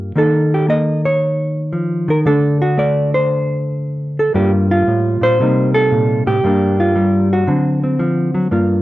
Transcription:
hollow-body jazz guitar
Already playing: G2 G3 A#3 F4 A#4
0.16 D#3 A#3 D#4 A4
0.54 G4
0.68 A#3 D#5
1.05 C#5
1.73 F3
2.08 D#3 A#4
2.25 D3 A3 D4 A4
2.62 F#4
2.77 A3 D5
3.14 C5
4.19 A4
4.34 G2 G3 A#3 F4 G4
4.71 F4
4.87 A2
5.21 A#2 C5
5.40 C3 G3 A#3 D#4
5.74 A4
5.91 A#2
6.27 A2 G4
6.44 G2 G3 A#3 D4
6.80 F4
6.96 G3
7.33 F#4
7.47 D3 F#3 C4
7.84 C4
7.99 F3
8.34 F#3
8.51 G2 A#3 F4

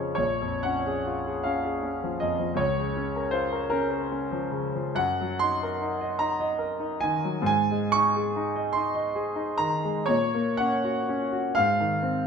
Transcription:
grand piano
Already playing: F2 C#3 F3 C#4 F4 G#4 C#5 D#5
0.15 A#1 C#5
0.42 F2
0.63 C#4 F#5
0.87 G#4
1.07 F4
1.27 G#4
1.44 C#4 F5
1.65 G#4
1.83 C#4
2.03 F3
2.20 F2 D#5
2.39 F3
2.54 C#2 C#5
2.79 C#3
2.97 C#4
3.16 A#4
3.31 F4 C5
3.52 A#4
3.70 C#4 A#4
3.91 A#4
4.12 C#4
4.32 F3
4.51 C#3
4.74 F3
4.95 F#2 F#5
5.21 F#3
5.39 D#4 C6
5.63 A#4
5.81 D#4
6.01 D#5
6.19 D#4 A#5
6.40 D#5
6.59 A#4
6.80 D#4
7.01 D#3 G#5
7.24 F#3
7.42 G#2
7.46 G#5
7.72 G#3
7.92 D#4 C#6
8.16 G#4
8.36 D#4
8.56 D#5
8.73 D#4 C6
8.95 D#5
9.16 G#4
9.36 D#4
9.58 D#3 A#5
9.84 G#3
10.06 A#2 C#5
10.34 A#3
10.57 C#4 F#5
10.84 F#4
11.09 C#4
11.32 F#4
11.55 G#2 F5
11.80 D#3
12.03 C4

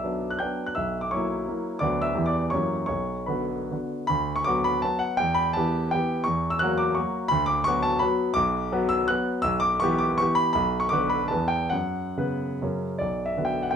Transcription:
grand piano
Already playing: B1 D5 E5 D6 E6
0.03 F#3 B3 D4
0.31 F#6
0.39 F#3 B3 D4 G5 G6
0.67 F#6
0.75 B1 E5 E6
1.01 D6
1.11 F#3 A#3 E4 C#5 C#6
1.48 F#3 A#3 E4
1.79 D2 F#3 B3 F#4 D5 D6
2.02 E5 E6
2.15 E2 E3 B3 G4
2.26 D5 D6
2.50 F#2 E3 A#3 G4 C#5 C#6
2.86 B1 C#5 C#6
3.26 D3 B3 F#4 B4 B5
3.71 D3 B3 F#4
4.07 D2 B5
4.36 C#6
4.44 F#3 B3 F#4 D6
4.64 B5
4.82 F#3 B3 F#4 A5
4.99 F#5
5.17 E2 G5
5.34 B5
5.53 E3 B3 G4 A5
5.91 E3 B3 G4 G5
6.24 E2 C#6
6.50 E6
6.59 F#3 A#3 F#4 F#6
6.78 D6
6.95 F#3 A#3 F#4 C#6
7.28 D2 B5
7.46 D6
7.64 F#3 B3 F#4 C#6
7.83 A5
7.99 F#3 B3 F#4 B5
8.34 B1 D6
8.72 F#3 B3 F#4
8.89 E6
9.08 F#3 B3 F#4 F#6
9.42 B1 E6
9.60 D6
9.80 E3 B3 G4 C#6
9.99 D6
10.18 E3 B3 G4 C#6
10.35 B5
10.53 B1 B5
10.80 C#6
10.89 D3 B3 B4 D6
11.10 B5
11.28 E2 E3 B3 B4 A5
11.48 G5
11.70 F#2 F#5
12.17 C#3 B3 B4
12.62 F#2 C#3 C#4 A#4
12.98 B1 D5
13.26 E5
13.37 D3 B3 F#4
13.45 G5
13.63 F#5
13.71 G5

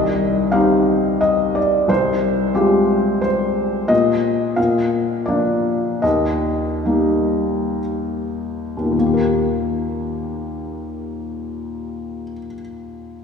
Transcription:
felt piano
Already playing: C2 D#5
0.52 C4 D#4 G4 F5
1.21 D#5
1.55 D5
1.88 C2 C5
2.55 G#3 C4 F4 G4
3.21 C5
3.88 A#2 D#5
4.56 A#2 F5
5.26 F3 A#3 D4 D5
6.02 D#2 D#5
6.85 G3 A#3 D#4
8.77 D#2
8.84 A#2
8.92 D#3
8.99 A#3
9.06 G4
9.14 A#4

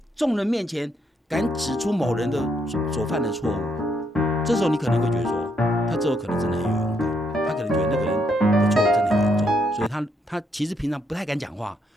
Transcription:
grand piano
1.33 D#2 D#3
1.67 A#3 D#4 G4
2.02 A#1 A#2
2.37 D2 D3
2.74 D#2 D#3
3.09 A#3 D4 G#4
3.44 D#2 D#3
3.78 A#3 D4 G#4
4.15 D#2 D#3
4.52 A#3 D#4 G4
4.87 A#1 A#2
5.24 A#3 D#4 G4
5.58 A#1 A#2
5.93 C4 D4 G#4
6.28 F1 F2
6.64 A1 A2
6.99 D#2 D#3
7.34 A#3 D#4 G4 D5
7.46 D#5
7.69 D#2 D#3 C#5
7.93 C5
8.06 A#3 D#4 G4 C#5
8.29 C5
8.41 G#1 G#2
8.53 D5
8.76 C4 D#4 G#4 D#5
8.85 F5
9.10 G#1 G#2 D#5
9.46 B3 D#4 G#4 G#5
9.81 F1 F2

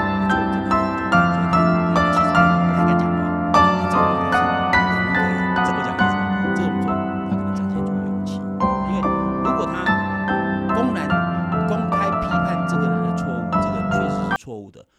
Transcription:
grand piano
Already playing: G2 A5 E6 A6
0.30 G3 C4 E4 G5 E6 G6
0.71 E5 C6 E6
1.12 F2 F5 D6 F6
1.53 A3 D4 F4 E5 E6
1.96 D5 D6
2.17 E5 E6
2.35 F2 F5 D6 F6
2.77 A3 D4 F4
3.54 F#2 D5 A5 D6
3.94 F#3 C4 A4 D#5 C6 D#6
4.32 F#5 D#6 F#6
4.73 F#2 B5 F#6 B6
5.15 F#3 C4 A4 A5 F#6 A6
5.56 F#5 D#6 F#6
5.99 G2 F#5 C6 F#6
6.43 E3 C4 G4
6.88 E5 C6 E6
7.31 G2
7.75 D3 B3 G4
8.60 C2 C5 G5 C6
9.03 E3 C4 G4 D5 D6
9.45 E5 C6 E6
9.86 G2 A5 E6 A6
10.28 E3 C4 G4 G5 E6 G6
10.69 E5 C6 E6
11.10 F2 F5 D6 F6
11.52 D3 A3 A4 E5 E6
11.92 D5 D6
12.12 E5 E6
12.31 F2 F5 D6 F6
12.73 D3 A3 A4
13.53 G1 E5 B5 E6
13.91 D3 B3 G4 F5 F6
14.31 G5 D6 G6

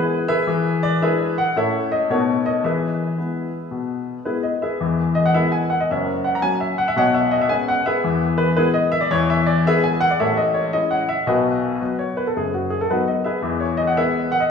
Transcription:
upright piano
Already playing: G#3 B3 E4 G#4 B4
0.28 G#4 B4 E5
0.47 E3 G#4
0.83 D5
1.01 G#3 D4 E4 G#4 B4 E5
1.38 F#5
1.56 A2 A3 C#4 E4 A4 C#5 E5
1.92 D#5
2.10 B2 A3 B3 D#4 F#4 A4 C#5
2.46 D#5
2.64 E3 G#4 B4 E5
3.18 G#3 B3 E4
3.71 B2
4.25 G#3 B3 E4 G#4 B4
4.43 D#5
4.62 G#4 B4 E5
4.80 E2 E3
5.15 D#5
5.26 F#5
5.34 G#3 B3 E4 G#4 B4 E5
5.52 G#5
5.70 F#5
5.80 D#5
5.90 F#1 F#2 A#4 C#5 E5
6.24 F#5
6.35 A#5
6.42 F#3 A#3 C#4 G#5
6.60 E5
6.78 F#5
6.88 E5
6.96 B1 B2 C#5 D#5 F#5
7.14 E5
7.31 D#5
7.41 E5
7.49 G#3 B3 C#4 G#5
7.68 F#5
7.86 G#4 B4 E5
8.04 E2 E3
8.38 B4
8.56 G#3 B3 E4 G#4 B4
8.74 D#5
8.92 E5
9.01 D5
9.11 E2 E3 C#5
9.30 E5
9.46 D5
9.66 G#3 B3 E4 G#4 B4 E5
9.84 G#5
10.00 F#5
10.11 D5
10.19 A1 A2 A4 C#5 E5
10.37 D#5
10.54 C#5
10.73 G#3 C#4 E4 D#5
10.91 F#5
11.09 E5
11.27 B1 B2 F#4 B4 D#5
11.81 F#3 B3
11.99 C#5
12.17 B4
12.27 A4
12.36 F#1 F#2 G#4
12.54 F#4
12.70 G#4
12.81 A4
12.90 F#3 B3 D#4 F#4 B4
13.08 D#5
13.24 G#4 B4 E5
13.42 E2 E3
13.60 C#5
13.77 D#5
13.87 F#5
13.96 G#3 B3 G#4 B4 E5
14.32 F#5
14.40 D#5

